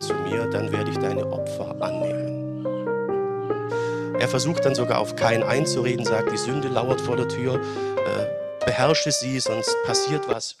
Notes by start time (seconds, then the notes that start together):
Already playing: G#2 D#3 C4
0.10 G#4
0.31 A#4
0.74 G#4
0.95 G4
1.16 C3 G3 D#4 C5
1.38 D5
1.81 D#5
2.01 D5
2.65 C5
2.87 A#2 F3 D4 A#4
3.09 G4
3.50 G#4
3.71 A#4
4.14 C5
4.57 C#3 G#3 F4 C#5
4.78 D#5
5.21 C#5
5.42 C5
6.06 A#4
6.27 G#2 D#3 C4 G#4
6.48 G4
6.91 G#4
7.12 A#4
7.54 G#4
7.76 G4
7.97 C5
8.18 D5
8.62 D#5
8.82 D5
9.46 C5
9.67 A#4
9.89 G4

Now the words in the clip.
zu mir, dann werde ich deine Opfer annehmen. Er versucht dann sogar auf keinen einzureden, sagt, die Sünde lauert vor der Tür, äh, beherrsche sie, sonst passiert was